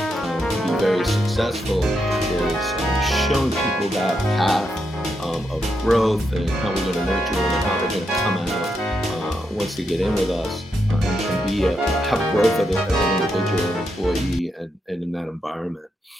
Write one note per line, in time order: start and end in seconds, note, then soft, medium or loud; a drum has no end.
0.00 0.21 F#2 loud
0.00 0.15 D#4 medium
0.10 0.18 F3 loud
0.10 0.18 C4 medium
0.10 0.27 C#4 loud
0.10 0.18 D#4 medium
0.10 0.18 A4 loud
0.10 ride medium
0.21 0.49 F2 medium
0.21 snare soft
0.25 0.41 C4 medium
0.38 0.77 F3 loud
0.38 0.55 A#3 medium
0.38 0.76 C4 medium
0.38 0.77 D#4 medium
0.38 0.76 A4 loud
0.38 kick medium
0.38 ride medium
0.50 0.77 A2 loud
0.50 0.69 A3 medium
0.50 snare medium
0.50 hi-hat pedal medium
0.50 ride medium
0.68 0.83 F#3 medium
0.68 0.78 G#3 medium
0.68 0.78 A#3 medium
0.68 0.78 C#4 medium
0.68 0.78 F4 medium
0.68 0.78 A#4 medium
0.68 ride medium
0.78 1.05 A#2 loud
0.78 ride medium
0.82 0.97 G#3 loud
0.94 1.04 F3 medium
0.94 1.33 G#3 loud
0.94 1.33 C#4 loud
0.94 1.33 F4 loud
0.94 1.33 A#4 loud
1.06 1.34 G#2 loud
1.06 snare medium
1.06 hi-hat pedal medium
1.06 ride medium
1.25 ride medium
1.34 1.62 D#2 medium
1.34 1.47 G3 loud
1.34 1.47 C#4 loud
1.34 1.47 F4 medium
1.34 1.47 C5 loud
1.53 snare medium
1.63 1.90 C2 loud
1.63 snare medium
1.63 hi-hat pedal medium
1.81 1.92 G#3 medium
1.81 1.92 C4 medium
1.81 1.92 D#4 medium
1.81 1.92 F#4 medium
1.81 1.92 C5 medium
1.81 kick medium
1.81 crash medium
1.91 2.19 G#1 medium
1.91 2.35 F#3 medium
1.91 2.35 C4 medium
1.91 2.36 C4 medium
1.91 2.35 D#4 medium
1.91 2.36 D#5 loud
1.95 2.36 F#4 medium
1.95 2.36 G#4 medium
2.09 2.18 G#3 loud
2.09 2.18 D#4 medium
2.09 2.17 F#4 medium
2.09 2.17 C5 loud
2.09 snare medium
2.20 2.48 F#1 loud
2.20 snare medium
2.20 hi-hat pedal medium
2.20 ride medium
2.38 2.46 G#3 loud
2.38 2.50 C4 medium
2.38 2.46 D#4 loud
2.38 2.50 D#4 medium
2.38 2.51 D#4 medium
2.38 2.46 F#4 loud
2.38 2.50 F#4 medium
2.38 2.51 G#4 medium
2.38 2.46 C5 loud
2.38 2.51 C5 medium
2.38 2.51 F#5 loud
2.38 ride medium
2.49 2.76 A#1 medium
2.49 2.77 C3 medium
2.49 2.77 D#3 medium
2.49 2.77 G#3 loud
2.49 ride medium
2.53 2.78 F#4 medium
2.53 2.78 C5 medium
2.53 2.78 D#5 medium
2.53 2.78 G#5 loud
2.76 3.05 C2 loud
2.76 3.06 D#3 medium
2.76 3.07 F#3 medium
2.76 3.07 A#3 loud
2.76 3.08 G#4 medium
2.76 3.07 D#5 loud
2.76 3.07 F#5 loud
2.76 snare medium
2.76 hi-hat pedal medium
2.76 ride medium
2.80 3.08 A#5 loud
2.95 ride medium
3.05 3.33 C#2 medium
3.05 3.33 B2 loud
3.05 3.33 F3 medium
3.05 3.33 G#3 medium
3.05 ride medium
3.10 3.34 F4 medium
3.10 3.34 B4 loud
3.10 3.35 C#5 medium
3.10 3.35 G#5 loud
3.33 3.61 D#2 loud
3.33 snare medium
3.33 hi-hat pedal medium
3.33 ride medium
3.51 3.79 B2 medium
3.51 3.79 F3 medium
3.51 3.79 G#3 medium
3.51 3.80 F4 medium
3.51 3.80 B4 medium
3.51 3.80 C#5 medium
3.51 snare medium
3.51 ride medium
3.55 3.80 G#5 loud
3.62 3.89 F2 medium
3.80 snare medium
3.90 4.18 A#2 loud
3.90 4.18 G#3 medium
3.90 4.18 B3 medium
3.90 4.18 F4 medium
3.90 snare medium
3.90 hi-hat pedal medium
3.90 ride medium
3.95 4.20 C#4 medium
3.95 4.20 G#4 medium
3.95 4.20 B4 medium
3.95 4.20 F5 medium
4.08 4.46 F#3 loud
4.08 4.46 C4 loud
4.08 4.46 D#4 medium
4.08 4.46 G#4 loud
4.08 ride medium
4.18 4.46 G#2 medium
4.18 4.63 C4 medium
4.18 4.63 D#4 medium
4.18 4.63 F#4 medium
4.18 ride medium
4.24 4.64 D#4 medium
4.24 4.64 G#4 medium
4.24 4.64 C5 medium
4.24 4.64 F#5 medium
4.47 4.63 F2 loud
4.47 snare medium
4.47 hi-hat pedal medium
4.47 ride medium
4.64 4.91 F#3 loud
4.64 4.92 C4 loud
4.64 4.91 D#4 medium
4.64 4.92 G#4 loud
4.64 muted upright bass stroke soft
4.76 5.03 D#2 loud
4.76 ride medium
4.92 5.31 F#3 loud
4.92 5.31 C4 medium
4.92 5.31 D#4 medium
4.92 5.31 G#4 loud
5.04 5.32 C#2 loud
5.04 snare medium
5.04 hi-hat pedal medium
5.04 ride medium
5.22 ride medium
5.33 5.61 C2 medium
5.33 ride medium
5.61 5.89 A#1 loud
5.61 6.04 F#3 loud
5.61 6.04 C4 medium
5.61 6.04 D#4 loud
5.61 6.04 G#4 loud
5.61 snare medium
5.61 hi-hat pedal medium
5.61 ride medium
5.79 ride soft
5.89 6.17 G#1 medium
5.89 ride medium
6.18 6.46 C2 medium
6.18 hi-hat pedal medium
6.18 high tom medium
6.36 high tom medium
6.47 6.74 C#2 loud
6.47 6.90 F3 medium
6.47 6.90 G#3 medium
6.47 6.91 B3 medium
6.47 6.90 C#4 medium
6.47 6.91 F4 medium
6.47 6.91 G#4 medium
6.47 6.91 C#5 medium
6.47 kick medium
6.47 crash medium
6.75 7.02 A#1 loud
6.75 snare medium
6.75 hi-hat pedal medium
6.75 ride medium
6.93 7.04 G#3 medium
6.93 7.04 B3 medium
6.93 7.05 C#4 medium
6.93 7.05 F4 medium
6.93 7.05 G#4 medium
6.93 7.05 B4 medium
6.93 7.05 F5 loud
6.93 ride medium
7.03 7.31 B1 medium
7.03 7.31 B2 medium
7.03 7.31 F3 medium
7.03 7.31 G#3 medium
7.03 7.32 C#5 medium
7.03 7.32 G#5 loud
7.07 7.32 F4 medium
7.07 7.32 B4 loud
7.31 7.59 C#2 loud
7.31 7.60 B2 medium
7.31 7.59 F3 medium
7.31 7.61 A#3 loud
7.31 7.62 G#4 medium
7.31 7.62 F5 loud
7.31 snare medium
7.31 hi-hat pedal medium
7.31 ride medium
7.35 7.62 C#5 medium
7.35 7.62 A#5 loud
7.42 snare soft
7.50 7.87 F3 loud
7.50 7.87 B3 medium
7.50 7.87 C#4 medium
7.50 7.87 G#4 loud
7.50 snare medium
7.50 ride medium
7.60 7.88 F2 loud
7.60 7.87 B2 loud
7.60 7.87 F3 loud
7.60 7.87 G#3 medium
7.60 7.89 F4 medium
7.60 7.89 B4 medium
7.60 7.89 C#5 loud
7.60 7.89 G#5 loud
7.60 ride medium
7.79 ride medium
7.88 8.16 F#2 loud
7.88 snare medium
7.88 hi-hat pedal medium
7.88 ride medium
8.06 8.33 B2 medium
8.06 8.33 F3 medium
8.06 8.33 G#3 medium
8.06 8.34 F4 medium
8.06 8.34 B4 medium
8.06 8.34 C#5 loud
8.06 8.34 G#5 loud
8.06 ride medium
8.17 8.45 G#2 loud
8.17 ride medium
8.46 8.73 A#2 loud
8.46 8.73 G#3 medium
8.46 8.73 B3 medium
8.46 8.74 C#4 medium
8.46 8.73 F4 medium
8.46 8.74 G#4 medium
8.46 8.74 B4 medium
8.46 8.74 F5 medium
8.46 snare medium
8.46 hi-hat pedal medium
8.46 ride medium
8.64 snare soft
8.64 ride medium
8.74 9.01 G#2 medium
8.74 9.17 C4 medium
8.74 9.17 D#4 medium
8.74 9.18 D#4 medium
8.74 9.17 F#4 medium
8.74 9.18 G#4 medium
8.74 9.18 C5 medium
8.74 9.18 F#5 loud
8.74 ride medium
8.92 kick medium
9.02 9.29 F2 loud
9.02 snare medium
9.02 hi-hat pedal medium
9.02 ride medium
9.21 9.28 F#3 loud
9.21 9.28 C4 medium
9.21 9.28 D#4 loud
9.21 9.28 G#4 loud
9.30 9.58 D#2 medium
9.30 ride medium
9.58 9.86 C#2 medium
9.58 snare medium
9.58 hi-hat pedal medium
9.58 ride medium
9.77 ride medium
9.87 10.14 C2 medium
9.87 ride medium
10.02 10.41 F#3 loud
10.02 10.41 C4 loud
10.02 10.42 D#4 loud
10.02 10.41 A#4 loud
10.15 10.43 A#1 loud
10.15 snare medium
10.15 hi-hat pedal medium
10.15 ride medium
10.44 10.72 F1 medium
10.44 10.56 F3 medium
10.44 10.56 C#4 medium
10.44 10.56 D#4 medium
10.44 10.56 A4 loud
10.44 ride medium
10.72 11.00 G#1 loud
10.72 hi-hat pedal medium
10.72 high tom medium
10.90 high tom medium
11.01 11.28 A#1 medium
11.01 11.18 G#3 medium
11.01 11.18 C#4 medium
11.01 11.18 F4 medium
11.01 kick medium
11.01 crash medium
11.05 11.20 C#4 medium
11.05 11.19 G#4 medium
11.05 11.20 A#4 medium
11.05 11.19 F5 medium
11.19 11.45 F3 medium
11.19 11.45 G#3 medium
11.19 11.47 C#4 medium
11.19 11.46 D#4 medium
11.19 11.47 G#4 medium
11.19 11.47 D#5 medium
11.19 snare loud
11.19 ride medium
11.23 11.47 A#4 medium
11.29 11.39 C2 loud
11.29 hi-hat pedal medium
11.39 11.48 A#1 medium
11.48 11.57 G#1 medium
11.48 ride medium
11.58 11.74 C#2 loud
11.58 11.67 F3 medium
11.58 11.67 G#3 medium
11.58 11.69 A#3 medium
11.58 11.67 C#4 medium
11.58 11.69 F4 medium
11.58 11.69 G#4 medium
11.58 11.69 C#5 medium
11.76 12.13 G#3 medium
11.76 12.13 C#4 medium
11.76 12.14 C#4 medium
11.76 12.13 F4 loud
11.76 12.14 G#4 medium
11.76 12.14 A#4 medium
11.76 12.14 F5 loud
11.86 12.14 D2 loud
11.86 snare medium
11.86 hi-hat pedal medium
11.86 ride medium
12.04 ride medium
12.15 12.43 D#2 loud
12.15 12.31 A#3 medium
12.15 12.31 C#4 loud
12.15 12.33 D#4 medium
12.15 12.31 G4 medium
12.15 12.33 A#4 medium
12.15 12.33 C#5 medium
12.15 12.33 G5 loud
12.15 ride medium
12.32 12.59 A#3 medium
12.32 12.59 C#4 medium
12.32 12.60 D#4 medium
12.32 12.59 F4 medium
12.32 12.60 A#4 medium
12.32 12.60 C#5 medium
12.32 12.60 F5 loud
12.43 12.53 F2 loud
12.43 snare medium
12.43 hi-hat pedal medium
12.43 ride medium
12.53 12.61 D#2 medium
12.62 12.71 C#2 medium
12.71 12.99 G2 medium
12.71 12.82 G3 medium
12.71 12.82 A#3 medium
12.71 12.82 C#4 medium
12.71 12.82 D#4 medium
12.71 12.82 G4 medium
12.71 12.82 A#4 medium
12.71 12.82 D#5 loud
12.71 ride medium
12.89 13.17 C#3 loud
12.89 13.16 G3 loud
12.89 13.17 A#3 loud
12.89 13.17 G4 loud
12.89 13.17 C#5 loud
12.89 13.17 D#5 loud
12.89 13.17 A#5 loud
12.89 kick loud
12.89 crash medium
13.00 13.28 A#2 loud
13.00 hi-hat pedal medium
13.17 13.55 F#3 medium
13.17 13.24 A#3 medium
13.17 13.56 C4 medium
13.17 13.24 C#4 medium
13.17 13.55 D#4 medium
13.17 13.25 D#4 medium
13.17 13.24 G4 medium
13.17 13.55 G#4 loud
13.17 13.25 A#4 medium
13.17 13.25 C#5 medium
13.17 13.25 G5 medium
13.17 ride medium
13.29 13.57 G#2 loud
13.29 13.83 C3 medium
13.29 13.83 D#3 loud
13.29 13.83 G#3 medium
13.29 13.84 F#4 medium
13.29 13.84 C5 medium
13.29 13.84 D#5 medium
13.29 13.84 G#5 loud
13.29 ride medium
13.46 ride medium
13.57 13.85 F#2 loud
13.57 snare medium
13.57 hi-hat pedal medium
13.57 ride medium
13.74 13.82 F3 loud
13.74 13.82 C4 medium
13.74 13.82 D#4 loud
13.74 13.82 A4 loud
13.86 14.13 F2 medium
13.86 snare soft
13.86 ride medium
14.04 14.12 F3 loud
14.04 14.12 C4 medium
14.04 14.12 D#4 medium
14.04 14.11 A4 loud
14.04 kick medium
14.14 14.39 C2 loud
14.14 snare medium
14.14 hi-hat pedal medium
14.14 ride medium
14.32 ride medium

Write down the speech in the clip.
um, to be very successful is um, showing people that path um, of growth and how we're going to nurture them and how they're going to come out uh, once they get in with us uh, and, and, be a, uh, have growth a, as an individual and employee and, and in that environment.